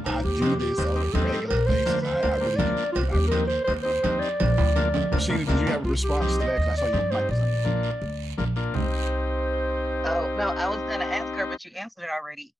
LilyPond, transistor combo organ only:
\new Staff \with { instrumentName = "Transistor combo organ" } { \time 4/4 \key c \minor \tempo 4 = 166 r4 <c' ees' g'>8 r8 <c' ees' g'>8 <c' ees' g'>8 <c' ees' g'>8 r8 | r4 <bes d' f'>8 r8 <bes d' f'>8 <bes d' g'>8 <bes d' f'>8 r8 | r4 <c' ees' g'>8 r8 <c' ees' g'>8 <c' ees' g'>8 <c' ees' g'>8 r8 | r4 <bes d' f'>8 r8 <bes d' f'>8 <bes d' f'>8 <bes d' f'>8 r8 |
r4 <c' ees' g'>8 r4. <c' ees' g'>8 <c' ees' g'>8 | r4 <bes d' f'>8 r4. <bes d' f'>8 <bes d' f'>8 | <c' ees' g'>1~ | <c' ees' g'>1 | }